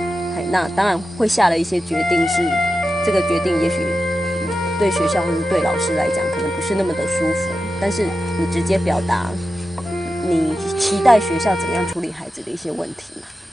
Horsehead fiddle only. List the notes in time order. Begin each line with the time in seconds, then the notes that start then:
Already playing: F4
1.93 F5
2.82 D5
3.45 C5
4.48 A#4
4.96 D5
5.12 C5
5.27 A#4
5.40 C5
5.51 D5
5.61 C5
5.74 A#4
5.87 C5
6.33 A#4
6.78 C5
7.52 A#4
9.85 F4
10.51 A#4
10.57 G4
11.14 A#4
11.84 C5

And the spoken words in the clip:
嘿，那当然会下了一些决定是，这个决定也许对学校或是对老师来讲可能不是那么的舒服，但是你直接表达你期待学校怎么样处理孩子的一些问题嘛。